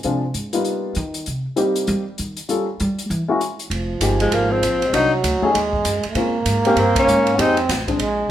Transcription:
0.03 upright bass C3, grand piano F3 G#3 C4 D4 F4, closed hi-hat
0.34 upright bass G#2, closed hi-hat
0.53 grand piano G3 A#3 B3 D#4 F4, closed hi-hat
0.65 closed hi-hat
0.95 upright bass D#3, closed hi-hat
1.14 closed hi-hat
1.26 upright bass C3, closed hi-hat
1.56 grand piano G3 A#3 C4 D#4 G4, closed hi-hat
1.76 closed hi-hat
1.87 upright bass G3, closed hi-hat
2.18 upright bass D#3, closed hi-hat
2.37 closed hi-hat
2.49 grand piano G3 A#3 C#4 F4 A4, closed hi-hat
2.80 upright bass G3, closed hi-hat
2.99 closed hi-hat
3.10 upright bass E3, closed hi-hat
3.28 grand piano G#3 A#3 C#4 E4 F#4
3.41 closed hi-hat
3.59 closed hi-hat
3.70 upright bass F1, trombone F3, kick, ride
4.00 upright bass G1, grand piano G#3 A#3 D#4 G4, kick, hi-hat pedal, ride
4.20 tenor saxophone G#3, ride
4.32 upright bass G#1, tenor saxophone A#3, kick, ride
4.52 tenor saxophone C4
4.63 upright bass A#1, kick, hi-hat pedal, ride
4.82 ride
4.86 trombone G#3
4.92 upright bass C2, trombone F#3, grand piano A#3 D4 D#4 F#4, tenor saxophone D#4, kick, ride
5.24 upright bass D2, kick, hi-hat pedal, ride
5.42 grand piano A3 C#4 D#4 G#4, muted upright bass stroke
5.52 upright bass D#2, trombone G#3, kick, ride
5.73 kick
5.85 upright bass F#2, kick, hi-hat pedal, ride
6.03 muted upright bass stroke, ride
6.09 trombone A3
6.15 upright bass A#2, grand piano G#3 C4 C#4 F4, trombone A#3, kick, ride
6.46 upright bass G#2, kick, hi-hat pedal, ride
6.65 grand piano G#3 C4 C#4 G4, tenor saxophone A#3, ride
6.76 upright bass G2, tenor saxophone C4, kick, ride
6.96 tenor saxophone C#4, kick, ride
7.07 upright bass G#2, hi-hat pedal
7.27 ride
7.37 upright bass F2, grand piano G#3 C4 D#4 G4, trombone C4, tenor saxophone D#4, kick, ride
7.57 ride
7.69 upright bass A1, kick, snare, hi-hat pedal, ride
7.87 grand piano G#3 C4 D4 G#4, kick, ride
7.99 upright bass A#1, trombone G#3, kick, ride

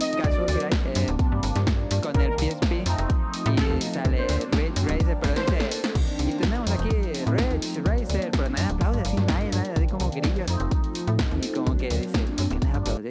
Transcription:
Already playing: analog polysynth F3 A3 C4 D#4
0.01 analog polysynth D#5, open hi-hat
0.13 analog polysynth D#5, closed hi-hat
0.23 fm bass D2, analog polysynth F#3 A#3 C4 D4 D5, kick, closed hi-hat
0.48 fm bass D2, open hi-hat
0.60 closed hi-hat
0.72 kick, snare, closed hi-hat
0.95 fm bass F#2, open hi-hat
1.08 fm bass D1, closed hi-hat
1.18 analog polysynth F3 G3 A#3 D4, kick, closed hi-hat
1.32 fm bass G2
1.43 fm bass G1, open hi-hat
1.56 fm bass G2, snare, closed hi-hat
1.67 kick, snare, closed hi-hat
1.91 fm bass G2, open hi-hat
2.03 closed hi-hat
2.14 fm bass C2, analog polysynth D#3 A#3 C4 D4 A#4, kick, closed hi-hat
2.27 analog polysynth A#4
2.38 fm bass C2, open hi-hat
2.51 closed hi-hat
2.62 kick, snare, closed hi-hat
2.85 fm bass F2, analog polysynth F3 A3 C4 D#4, open hi-hat
2.98 fm bass F1, closed hi-hat
3.10 kick, closed hi-hat
3.34 open hi-hat
3.46 fm bass A2, closed hi-hat
3.57 analog polysynth A4, kick, snare, closed hi-hat
3.70 fm bass D#2
3.81 open hi-hat
3.94 closed hi-hat
4.04 fm bass D2, analog polysynth F#3 A#3 C4 D4, kick, closed hi-hat
4.18 analog polysynth C5
4.29 fm bass D2, open hi-hat
4.41 closed hi-hat
4.52 kick, snare, closed hi-hat
4.76 fm bass F#2, open hi-hat
4.89 fm bass D1, closed hi-hat
5.00 analog polysynth F3 G3 A#3 D4, kick, closed hi-hat
5.24 fm bass G1, kick, snare, open hi-hat
5.36 analog polysynth C5, snare, closed hi-hat
5.48 analog polysynth A#3 C4 D4 A4, kick, snare, closed hi-hat
5.60 snare
5.71 open hi-hat
5.84 snare, closed hi-hat
5.95 fm bass C2, analog polysynth D#3 A#3 C4 D4, kick, closed hi-hat, crash
6.08 closed hi-hat
6.19 fm bass C2, open hi-hat
6.32 closed hi-hat
6.43 kick, snare, closed hi-hat
6.55 closed hi-hat
6.66 fm bass F2, analog polysynth F3 A3 C4 D#4, open hi-hat
6.79 fm bass F1, closed hi-hat
6.90 kick, closed hi-hat
7.03 closed hi-hat
7.14 open hi-hat
7.26 fm bass A2, closed hi-hat
7.38 kick, snare, closed hi-hat
7.50 fm bass D#2, closed hi-hat
7.62 open hi-hat
7.74 closed hi-hat
7.85 fm bass D2, analog polysynth F#3 A#3 C4 D4, kick, closed hi-hat
7.98 closed hi-hat
8.09 fm bass D2, open hi-hat
8.22 closed hi-hat
8.33 kick, snare, closed hi-hat
8.46 closed hi-hat
8.57 fm bass F#2, open hi-hat
8.70 fm bass D1, closed hi-hat
8.80 analog polysynth F3 G3 A#3 D4, kick, closed hi-hat
8.94 fm bass G2, closed hi-hat
9.05 fm bass G1, open hi-hat
9.17 fm bass G2, snare, closed hi-hat
9.28 kick, snare, closed hi-hat
9.41 closed hi-hat
9.52 fm bass G2, open hi-hat
9.65 closed hi-hat
9.75 fm bass C2, analog polysynth D#3 A#3 C4 D4, kick, closed hi-hat
9.88 closed hi-hat
10.00 fm bass C2, open hi-hat
10.12 closed hi-hat
10.24 kick, snare, closed hi-hat
10.36 closed hi-hat
10.47 fm bass F2, analog polysynth F3 A3 C4 D#4, open hi-hat
10.60 fm bass F1, closed hi-hat
10.71 kick, closed hi-hat
10.84 closed hi-hat
10.95 open hi-hat
11.07 fm bass A2, closed hi-hat
11.19 kick, snare, closed hi-hat
11.31 fm bass D#2, closed hi-hat
11.43 open hi-hat
11.55 closed hi-hat
11.65 fm bass D2, analog polysynth F#3 A#3 C4 D4, kick, closed hi-hat
11.79 closed hi-hat
11.90 fm bass D2, open hi-hat
12.03 closed hi-hat
12.14 kick, snare, closed hi-hat
12.27 closed hi-hat
12.38 fm bass F#2, open hi-hat
12.50 fm bass D1, closed hi-hat
12.61 analog polysynth F3 G3 A#3 D4, kick, closed hi-hat
12.74 fm bass G2, closed hi-hat
12.86 fm bass G1, open hi-hat

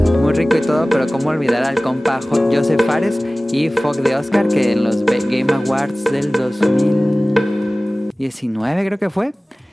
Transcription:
Already playing: tine electric piano C4
0.03 tine electric piano A#3 F4 G#4, shaker
0.08 tine electric piano C5
0.14 tine electric piano C#5
0.35 shaker
0.51 cross-stick, shaker
0.63 shaker
0.91 cross-stick, shaker
1.08 shaker
1.20 shaker
1.49 cross-stick, shaker
1.65 shaker
1.77 cross-stick, shaker
2.06 cross-stick, shaker
2.22 shaker
2.32 tine electric piano A#3 F4 G#4, shaker
2.37 tine electric piano C#5
2.63 shaker
2.79 cross-stick, shaker
2.91 shaker
3.20 shaker
3.37 shaker
3.49 shaker
3.77 cross-stick, shaker
3.93 shaker
4.06 cross-stick, shaker
4.32 tine electric piano G#3 D#4 F#4, cross-stick, shaker
4.37 tine electric piano C5
4.50 shaker
4.63 shaker
4.92 shaker
5.08 cross-stick, shaker
5.20 shaker
5.49 cross-stick, shaker
5.65 shaker
5.78 shaker
6.06 cross-stick, shaker
6.22 shaker
6.34 cross-stick, shaker
6.61 tine electric piano G#3 D#4 F#4, cross-stick, shaker
6.66 tine electric piano C5
6.79 shaker
7.36 cross-stick

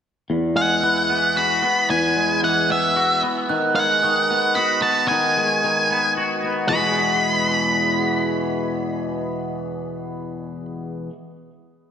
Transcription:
0.30 clean electric guitar E2
0.56 clean electric guitar G#3, lead electric guitar F#5
0.83 clean electric guitar E3
1.10 clean electric guitar B3
1.36 clean electric guitar F#4, lead electric guitar B5
1.62 clean electric guitar B3
1.90 clean electric guitar E2, lead electric guitar G#5
2.16 clean electric guitar G#3
2.43 clean electric guitar E3, lead electric guitar F#5
2.70 clean electric guitar B3, lead electric guitar E5
2.96 clean electric guitar F#4
3.23 clean electric guitar B3
3.49 clean electric guitar D#3, glockenspiel F#6
3.75 clean electric guitar G#3, lead electric guitar F#5
4.03 clean electric guitar D#3, glockenspiel D#6
4.31 clean electric guitar B3
4.55 clean electric guitar F#4, lead electric guitar B5, glockenspiel D#6
4.82 clean electric guitar B3, lead electric guitar A5
5.08 clean electric guitar D#3, lead electric guitar G#5
5.37 clean electric guitar G#3
5.64 clean electric guitar D#3
5.91 clean electric guitar B3
6.17 clean electric guitar F#4
6.44 clean electric guitar B3
6.69 clean electric guitar E2 B2 E3 G#3 B3, lead electric guitar B5
6.73 clean electric guitar F#4

